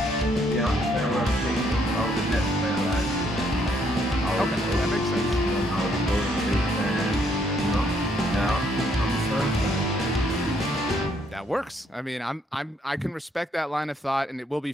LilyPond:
<<
  \new Staff \with { instrumentName = "Lead electric guitar" } { \time 4/4 \key g \major \tempo 4 = 199 d''8 a'4 r8 g''8 f''8 <b d''>8 <d' c''>8 | \key g \mixolydian e'8 b4 c'8 c'8 e'4 d'8~ | d'2~ d'8 r8 c'8 d'8 | e'8 b4 c'8 e'8 e'4 f'8~ |
f'2~ f'8 r8 c'8 d'8 | e'8 b8 b8 c'8 c'8 e'8 e'8 d'8~ | d'2~ d'8 r8 c'8 d'8 | e'4 e'2.~ |
e'2. r4 | g'8 r2. r8 | }
  \new Staff \with { instrumentName = "Distorted electric guitar" } { \clef bass \time 4/4 \key g \major <d fis a d'>2 <g, d g b d'>2 | \key g \mixolydian r1 | r1 | r1 |
r1 | <c e g c' e'>4. <a, e a c' e'>2 <g, d g b d'>8~ | <g, d g b d'>4. <f a c' f'>2~ <f a c' f'>8 | <c e g c' e'>4. <a, e a c' e'>2 <g, d g b d'>8~ |
<g, d g b d'>4. <f, c f a c'>4. <d fis a d'>4 | <g, d g b d' g'>8 r2. r8 | }
  \new Staff \with { instrumentName = "Overdriven electric guitar" } { \clef bass \time 4/4 \key g \major <d a d'>8 <d a>8 <d a>8 <d a>8 <g, d g>8 <g, d>8 <g, d>8 <g, d>8 | \key g \mixolydian <c g c'>4 <c g c'>8 <a, e a>8 <a, e a>4 <a, e a>8 <g, d g>8 | <g, d g>4 <g, d g>8 <f, c f>8 <f, c f>4 <f, c f>8 <f, c f>8 | <c g c'>4 <c g c'>8 <a, e a>8 <a, e a>4 <a, e a>8 <g, d g>8 |
<g, d g>4 <g, d g>8 <f, c f>8 <f, c f>4 <f, c f>8 <f, c f>8 | <c g c'>4 <c g c'>8 <a, e a>8 <a, e a>4 <a, e a>8 <g, d g>8 | <g, d g>4 <g, d g>8 <f, c f>8 <f, c f>4 <f, c f>8 <f, c f>8 | <c g c'>4 <c g c'>8 <a, e a>8 <a, e a>4 <a, e a>8 <g, d g>8 |
<g, d g>4 <g, d g>8 <f, c f>8 <f, c f>4 <d a d'>8 <d a d'>8 | <g, d g>8 r2. r8 | }
  \new Staff \with { instrumentName = "Overdriven electric guitar" } { \clef bass \time 4/4 \key g \major <d a d'>8 <d a>8 <d a>8 <d a>8 <g, d g>8 <g, d>8 <g, d>8 <g, d>8 | \key g \mixolydian <c g c'>4 <c g c'>8 <a, e a>8 <a, e a>4 <a, e a>8 <g, d g>8 | <g, d g>4 <g, d g>8 <f, c f>8 <f, c f>4 <f, c f>8 <f, c f>8 | <c g c'>4 <c g c'>8 <a, e a>8 <a, e a>4 <a, e a>8 <g, d g>8 |
<g, d g>4 <g, d g>8 <f, c f>8 <f, c f>4 <f, c f>8 <f, c f>8 | <c g c'>4 <c g c'>8 <a, e a>8 <a, e a>4 <a, e a>8 <g, d g>8 | <g, d g>4 <g, d g>8 <f, c f>8 <f, c f>4 <f, c f>8 <f, c f>8 | <c g c'>4 <c g c'>8 <a, e a>8 <a, e a>4 <a, e a>8 <g, d g>8 |
<g, d g>4 <g, d g>8 <f, c f>8 <f, c f>4 <d a d'>8 <d a d'>8 | <g, d g>8 r2. r8 | }
  \new Staff \with { instrumentName = "Picked electric bass" } { \clef bass \time 4/4 \key g \major d,4 d,8 d,8 g,,8 d,8 d,4 | \key g \mixolydian c,8 c,8 c,8 a,,8 a,,8 d,8 a,,8 g,,8 | g,,8 g,,8 g,,8 f,,8 f,,8 a,,8 f,,8 b,,8 | c,8 c,8 c,8 a,,8 a,,8 d,8 a,,8 g,,8 |
g,,8 g,,8 e,,8 f,,8 f,,8 a,,8 f,,8 b,,8 | c,8 c,8 c,8 a,,8 a,,8 d,8 a,,8 g,,8 | g,,8 g,,8 e,,8 f,,8 f,,8 a,,8 f,,8 b,,8 | c,8 c,8 c,8 a,,8 a,,8 d,8 a,,8 g,,8 |
g,,8 g,,8 e,,8 f,,8 f,,8 a,,8 d,8 d,8 | g,,8 r2. r8 | }
  \new DrumStaff \with { instrumentName = "Drums" } \drummode { \time 4/4 cymc8 <cymc bd>8 <cymc sn>8 cymc8 <bd sn>8 sn8 sn8 sn8 | <cymc bd>4 <hho sn>8 bd8 hho4 <hho sn>8 <cymc bd>8 | r4 <hho sn>8 <cymc bd>8 r4 <hho sn>8 bd8 | <hho bd>4 <hho sn>8 bd8 hho4 <hho sn>8 <cymc bd>8 |
r4 <hho sn>8 bd8 hho4 sn8 sn8 | <cymc bd>4 <hho sn>8 bd8 hho4 <hho sn>8 <cymc bd>8 | r4 <hho sn>8 bd8 hho4 <hho sn>8 bd8 | <hho bd>4 <hho sn>8 bd8 hho4 <hho sn>8 <cymc bd>8 |
r4 <hho sn>8 bd8 hho4 <hho sn>8 sn8 | <cymc sn tomfh>4 r4 r4 r4 | }
>>